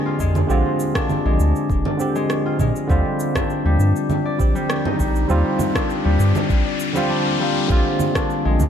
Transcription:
0.00 0.47 D3 loud
0.00 0.19 G#3 loud
0.00 1.01 A#3 loud
0.00 0.50 C4 medium
0.00 0.95 D4 medium
0.00 0.51 F4 loud
0.00 0.49 G4 loud
0.00 1.30 D5 medium
0.06 2.45 F4 medium
0.20 0.45 F2 medium
0.20 0.48 G#3 loud
0.20 kick medium
0.20 cabasa medium
0.35 low conga medium
0.35 cabasa soft
0.47 0.63 A#1 loud
0.47 1.95 D3 loud
0.47 1.24 G#3 medium
0.47 1.96 C4 medium
0.47 1.97 F4 loud
0.47 1.96 G4 medium
0.47 cabasa soft
0.80 cabasa medium
0.95 3.35 D4 loud
0.95 kick medium
0.95 cross-stick medium
0.95 cabasa soft
1.09 low conga medium
1.09 cabasa soft
1.25 1.37 A#1 medium
1.25 2.14 G#3 medium
1.40 1.53 D2 loud
1.40 cabasa medium
1.56 cabasa soft
1.70 1.83 F1 medium
1.70 kick loud
1.70 cabasa soft
1.85 3.70 D5 medium
1.85 low conga medium
1.97 2.85 D3 medium
1.97 2.86 C4 medium
1.97 2.87 G4 medium
1.97 cabasa medium
2.15 2.58 G#3 loud
2.15 cabasa soft
2.30 cross-stick medium
2.30 cabasa soft
2.46 4.98 F4 medium
2.59 2.73 A#2 medium
2.59 2.95 G#3 medium
2.59 kick medium
2.59 low conga medium
2.59 cabasa medium
2.76 cabasa soft
2.87 3.03 D#2 loud
2.87 4.35 D3 loud
2.87 4.36 G3 medium
2.87 3.64 G3 medium
2.87 4.36 C4 loud
2.87 4.37 F4 loud
2.87 kick loud
2.87 riser medium
2.87 cabasa soft
3.20 cabasa medium
3.35 4.91 D4 loud
3.35 kick medium
3.35 cross-stick medium
3.35 low conga medium
3.35 cabasa soft
3.50 cabasa soft
3.65 3.77 D#2 medium
3.65 4.54 G3 medium
3.79 3.93 G2 loud
3.79 cabasa medium
3.96 cabasa soft
4.10 low conga medium
4.10 cabasa soft
4.25 4.91 D5 medium
4.38 4.53 A#1 medium
4.38 5.26 G3 medium
4.38 5.26 C4 medium
4.38 5.27 G4 medium
4.38 kick loud
4.38 cabasa medium
4.55 4.98 G3 loud
4.55 cabasa soft
4.70 cross-stick medium
4.70 cabasa soft
4.85 5.81 D#4 medium
4.85 low conga medium
4.99 5.25 A#1 medium
4.99 5.28 G3 loud
4.99 kick medium
4.99 cabasa medium
5.16 cabasa soft
5.28 5.43 D#2 loud
5.28 6.76 G3 medium
5.28 6.04 G3 medium
5.28 6.76 C4 medium
5.28 6.77 F4 loud
5.28 cabasa soft
5.59 low conga medium
5.59 cabasa medium
5.75 7.09 D4 loud
5.75 kick loud
5.75 cross-stick medium
5.75 cabasa soft
5.90 cabasa soft
6.05 6.18 D#2 medium
6.05 6.94 G3 loud
6.20 6.33 G2 loud
6.20 cabasa medium
6.35 low conga medium
6.35 cabasa soft
6.49 6.63 A#1 medium
6.49 kick loud
6.49 cabasa soft
6.66 8.50 D5 medium
6.80 cabasa medium
6.93 7.08 D3 medium
6.93 7.09 G3 medium
6.93 7.38 G3 loud
6.93 7.10 C4 medium
6.93 cabasa soft
6.97 7.10 F4 loud
7.09 8.15 D4 medium
7.25 8.69 A#3 medium
7.39 7.75 G3 medium
7.67 7.83 A#1 loud
7.67 8.69 D3 medium
7.67 8.44 G#3 medium
7.67 8.69 C4 medium
7.67 8.69 G4 medium
7.67 kick loud
7.67 cabasa soft
7.71 8.69 F4 loud
8.00 low conga medium
8.00 cabasa medium
8.15 8.69 D4 loud
8.15 kick loud
8.15 cross-stick medium
8.15 cabasa soft
8.30 cabasa soft
8.45 8.58 A#1 medium
8.45 8.69 G#3 medium
8.60 8.69 D2 loud
8.60 low conga medium
8.60 cabasa medium

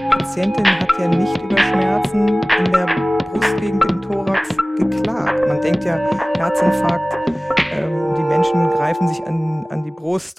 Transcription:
0.00 0.13 A#1 medium
0.00 1.19 C#4 medium
0.00 0.20 C5 medium
0.00 3.89 G#5 medium
0.00 0.20 A#5 medium
0.12 0.18 G#1 medium
0.12 cross-stick medium
0.12 closed hi-hat soft
0.12 cabasa soft
0.12 high woodblock medium
0.20 0.52 F#1 medium
0.20 3.89 E4 medium
0.20 kick loud
0.20 closed hi-hat medium
0.20 cabasa soft
0.36 3.89 A4 medium
0.43 closed hi-hat loud
0.43 cabasa medium
0.58 0.64 F#1 medium
0.58 kick medium
0.58 cross-stick soft
0.58 cabasa soft
0.63 3.89 F#5 medium
0.63 clap loud
0.63 closed hi-hat medium
0.63 cabasa soft
0.81 kick loud
0.89 closed hi-hat loud
0.89 cabasa medium
0.89 high woodblock medium
1.04 cabasa soft
1.12 1.44 F#1 loud
1.12 closed hi-hat medium
1.12 cabasa soft
1.35 kick loud
1.35 closed hi-hat loud
1.35 cabasa medium
1.50 2.01 C#2 medium
1.50 closed hi-hat medium
1.50 cabasa soft
1.58 clap loud
1.58 closed hi-hat medium
1.58 cabasa soft
1.74 cross-stick medium
1.82 closed hi-hat loud
1.82 cabasa medium
1.97 cabasa soft
2.05 2.37 F#1 medium
2.05 kick loud
2.05 closed hi-hat medium
2.28 closed hi-hat loud
2.28 cabasa medium
2.43 2.49 F#1 medium
2.43 kick medium
2.51 clap loud
2.51 closed hi-hat medium
2.51 cabasa soft
2.66 kick medium
2.74 closed hi-hat loud
2.74 cabasa medium
2.74 high woodblock medium
2.89 clap medium
2.89 cabasa soft
2.97 3.29 F#1 loud
2.97 closed hi-hat medium
2.97 cabasa soft
3.20 kick loud
3.20 cross-stick soft
3.20 closed hi-hat loud
3.35 3.86 C#2 medium
3.35 closed hi-hat medium
3.35 cabasa soft
3.43 clap loud
3.43 closed hi-hat medium
3.43 cabasa soft
3.58 kick medium
3.66 closed hi-hat loud
3.66 cabasa medium
3.81 cross-stick medium
3.81 cabasa soft
3.81 high woodblock medium
3.89 4.21 C2 loud
3.89 7.59 D#4 medium
3.89 kick loud
3.89 closed hi-hat medium
4.12 closed hi-hat loud
4.12 cabasa medium
4.27 4.33 C2 medium
4.27 kick medium
4.27 cross-stick soft
4.34 7.59 C5 medium
4.34 clap loud
4.34 closed hi-hat medium
4.34 cabasa soft
4.50 kick loud
4.59 closed hi-hat loud
4.59 cabasa medium
4.59 high woodblock medium
4.74 cabasa soft
4.82 5.14 C2 loud
4.82 closed hi-hat medium
4.82 cabasa soft
4.99 7.58 D5 medium
5.05 kick loud
5.05 closed hi-hat loud
5.05 cabasa medium
5.20 5.71 G1 medium
5.20 7.59 A#5 medium
5.20 closed hi-hat medium
5.20 cabasa soft
5.28 clap loud
5.28 closed hi-hat medium
5.43 cross-stick medium
5.51 closed hi-hat loud
5.51 cabasa medium
5.66 cabasa soft
5.74 6.06 C2 medium
5.74 kick loud
5.74 closed hi-hat medium
5.97 closed hi-hat loud
5.97 cabasa medium
6.12 6.18 C2 medium
6.12 kick medium
6.12 cross-stick soft
6.20 clap loud
6.20 closed hi-hat medium
6.35 kick loud
6.43 closed hi-hat loud
6.43 cabasa medium
6.43 high woodblock medium
6.58 clap medium
6.66 6.89 C2 loud
6.66 closed hi-hat medium
6.66 cabasa soft
6.89 7.21 G1 medium
6.89 kick loud
6.89 cross-stick soft
6.89 closed hi-hat loud
7.04 closed hi-hat medium
7.12 clap loud
7.12 closed hi-hat medium
7.27 7.33 D#2 loud
7.27 kick medium
7.35 7.54 G1 medium
7.35 closed hi-hat loud
7.50 cross-stick medium
7.50 closed hi-hat soft
7.50 cabasa soft
7.50 high woodblock medium
7.58 7.80 G1 medium
7.58 9.39 F4 medium
7.58 kick loud
7.58 clap medium
7.58 floor tom loud
7.68 9.39 A#4 medium
7.75 9.39 G5 medium
7.80 9.39 A5 medium

